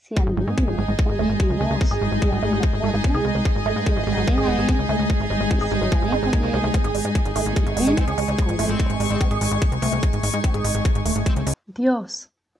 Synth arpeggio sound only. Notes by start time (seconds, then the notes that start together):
0.37 G#3
0.47 G#3
0.58 C4
0.68 G#4
0.78 G#3
0.88 G#3
1.19 A3
1.60 G#3
1.71 G#3
1.81 C4
1.91 G#4
2.01 G#3
2.12 G#3
2.43 A3
2.84 G#3
2.94 G#3
3.04 C4
3.14 G#4
3.25 G#3
3.35 G#3
3.66 A3
4.07 G#3
4.17 G#3
4.28 C4
4.38 G#4
4.48 G#3
4.58 G#3
4.89 A3
5.30 G#3
5.41 G#3
5.51 C4
5.61 G#4
5.71 G#3
5.82 G#3
6.12 G#3
6.23 G#3
6.33 D#4
6.54 G#3
6.64 A3
6.74 C4
6.84 G#4
6.95 G#3
7.05 G#3
7.36 A3
7.77 G#3
7.87 G#3
7.97 C4
8.08 G#4
8.18 G#3
8.28 G#3
8.59 A3
9.00 G#3
9.10 G#3
9.21 C4
9.31 G#4
9.41 G#3
9.51 G#3
9.82 A3
10.23 G#3
10.34 G#3
10.44 C4
10.54 G#4
10.65 G#3
10.75 G#3
11.06 A3
11.47 G#3